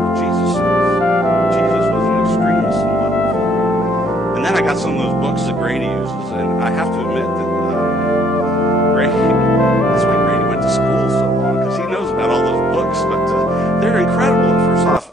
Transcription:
Already playing: F2 F3 A3 C4 F4
0.53 A#1 F3 G3 D4 D5
1.00 F5
1.21 A#1 E3 G3 C4 E5
1.69 E5
1.92 A1 F3 A3 C4 C5
2.40 F5
2.62 G1 G3 A#3 C4 E5
3.10 E5
3.32 A1 F3 A3 C4 A4
3.82 C5
4.06 A#1 F3 G3 D4 A#4
4.56 G4
4.80 C2 F3 A3 C4 F4
5.55 C2 E3 G3 E4
5.81 D4
6.05 C4
6.30 F2 F3 A3 C4 A4
6.80 A#4
7.02 E3 G3 C4 C5
7.72 D3 A3 F4 D5
8.40 D3 A3 F4 A4
9.11 C2 E3 A3 E4 A4
9.58 C5
9.81 A#1 D3 G3 F4 D5
10.54 C2 C3 G3 E4 E5
11.42 F5
11.53 E5
11.65 D5
11.78 C5
11.89 A#4
12.00 F1 F3 F4 A4
12.05 C3
12.50 A#4
12.75 G3 E4 C5
13.47 F3 A3 F4 D5
14.16 A4
14.86 G#1 G#3 C5

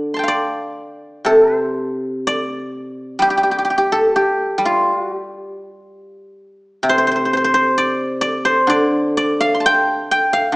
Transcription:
Already playing: D3 D5
0.14 A5 C6
0.19 G5
0.23 F5
0.28 D5
1.25 C3 A4
1.56 C5
2.27 D5
3.19 G3 G4
3.30 G4
3.37 G4
3.43 G4
3.51 G4
3.59 G4
3.65 G4
3.70 G4
3.78 G4
3.92 A4
4.16 G4
4.58 G3
4.65 F4
4.97 F#4
5.16 G4
6.83 C3
6.89 C5
6.98 C5
7.07 C5
7.11 C5
7.16 C5
7.25 C5
7.33 C5
7.44 C5
7.54 C5
7.78 D5
8.21 D5
8.45 C5
8.67 D3 D5
9.17 D5
9.41 F5
9.55 C6
9.60 A5
9.66 G5
10.11 G5
10.33 F5

